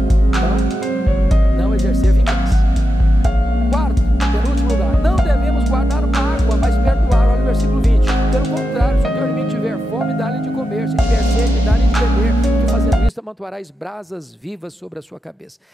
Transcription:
Already playing: F#3 G#3 C4 F#4 C5
0.10 G#1, kick, closed hi-hat
0.34 F#5, clap, closed hi-hat
0.59 closed hi-hat
0.71 closed hi-hat
0.82 C5, closed hi-hat
1.07 F#1 C#5, kick
1.31 G#1 A#3 D#5, kick, closed hi-hat
1.79 closed hi-hat
2.04 G#1, kick, open hi-hat
2.27 F5, clap, closed hi-hat
2.52 G#1 F#5, kick, closed hi-hat
2.76 G#1, closed hi-hat
3.00 G#1, kick
3.24 A#1 G#3 A#3 C#4 G#4 C#5 F5, kick, closed hi-hat
3.73 closed hi-hat
3.97 A#1, kick, closed hi-hat
4.21 G#5, clap, closed hi-hat
4.45 closed hi-hat
4.58 closed hi-hat
4.70 C#5, closed hi-hat
4.94 A#1 D#5, kick
5.18 A#1 A#4 F5, kick, closed hi-hat
5.66 closed hi-hat
5.91 closed hi-hat
6.15 C#5, clap, closed hi-hat
6.39 A#1, closed hi-hat
6.51 closed hi-hat
6.63 A#1 F5, closed hi-hat
6.87 A#1 F5, kick
7.11 G#1 D#3 G#3 C4 F#4 C5 D#5, kick, closed hi-hat
7.60 closed hi-hat
7.84 G#1, kick, closed hi-hat
8.08 F#5, clap, closed hi-hat
8.33 closed hi-hat
8.45 closed hi-hat
8.56 C5, closed hi-hat
8.81 F#1 C#5, kick
9.05 F3 D#5
10.01 F5
10.26 F#5
10.99 A#1 G#3 A#3 C#4 G#4 C#5 F5, kick, closed hi-hat, downlifter
11.23 closed hi-hat
11.31 closed hi-hat
11.39 closed hi-hat
11.47 closed hi-hat
11.71 A#1, kick
11.95 G#5, clap, closed hi-hat
12.44 C#5, closed hi-hat
12.68 D#5, closed hi-hat
12.92 A#1 F5, kick, closed hi-hat

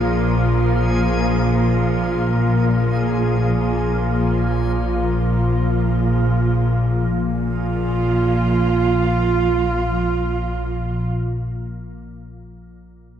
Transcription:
Already playing: A#1 A#2 F3 F4 G#4
7.13 A#1 A#2
7.32 F3
7.54 F4

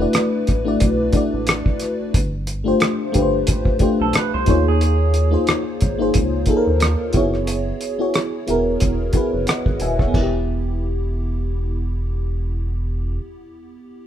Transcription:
Already playing: B4
0.00 A3 D4 E4 F#4 D5
0.13 cross-stick, closed hi-hat
0.47 A1, kick, cross-stick, closed hi-hat
0.65 A3 D4 E4 F#4 D5
0.80 B1, kick, closed hi-hat
1.13 A3 D4 E4 F#4, kick, closed hi-hat
1.17 D5
1.34 A1
1.47 cross-stick, closed hi-hat
1.66 kick
1.80 cross-stick, closed hi-hat
2.14 G1, kick, closed hi-hat
2.47 closed hi-hat
2.64 A3 D4 F4 G4 C5
2.80 cross-stick, closed hi-hat
3.12 G1 A3 D4 F4 G4 B4, kick, closed hi-hat
3.22 C5
3.47 A1, kick, closed hi-hat
3.65 kick
3.79 A3 D4 F4 G4 C5, kick, closed hi-hat
4.01 B1 A4
4.13 B4, cross-stick, closed hi-hat
4.34 C2 C5
4.46 D#2 A#3 D#4 F4 G#4 C#5, kick, closed hi-hat
4.68 G#4
4.81 closed hi-hat
5.14 closed hi-hat
5.31 A#3 D#4 F4 G#4 C5
5.47 cross-stick, closed hi-hat
5.81 G#1, kick, closed hi-hat
5.98 A#3 D#4 F4 G#4 C5
6.14 C#2, kick, closed hi-hat
6.46 A#3 D#4 F4 G#4, kick, closed hi-hat
6.50 A4
6.57 A#4
6.67 D#2
6.80 cross-stick, closed hi-hat
7.13 F#1 B3 E4 F#4 G#4, kick, closed hi-hat
7.17 C#5
7.34 cross-stick
7.47 closed hi-hat
7.81 closed hi-hat
7.99 B3 E4 F#4 G#4 C#5
8.14 cross-stick, closed hi-hat
8.47 E1 B3 E4 F#4 G#4 A#4, closed hi-hat
8.80 E1, kick, closed hi-hat
9.13 B3 E4 F#4 G#4, kick, closed hi-hat
9.17 B4
9.34 F#1
9.47 D#5 F#5, cross-stick, closed hi-hat
9.66 G#1, kick
9.80 D#1 E5 G#5, closed hi-hat
9.99 C#5 E5, kick, cross-stick
10.08 B3
10.14 E1 E4, kick, splash
10.22 G4

